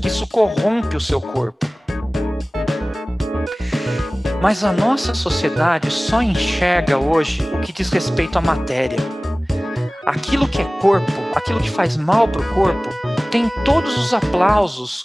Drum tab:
HH |x-x-x-x-x-x-x-x-|x-x-x-x-x-x-x-o-|x-x-x-x-x-x-x-ox|x-x-xxx-x-x-x-o-|
CP |----x-------x---|----x-------x---|----x-------x---|----x-------x---|
SD |----o-------o---|----o-------o---|----o-------o---|----o-------o---|
BD |o-------o-----o-|o-------o-----o-|o-------o-----o-|o-------o-----o-|

HH |x-x-xxx-x-x-----|x-x-x-x-x-x-x-o-|x-x-xxx-x-x-x-ox|
CP |----x-----------|----x-------x---|----x-------x---|
SD |----o--------o-o|----o-------o---|----o-------o---|
BD |o-------o-------|o-------o-----o-|o-------o-----o-|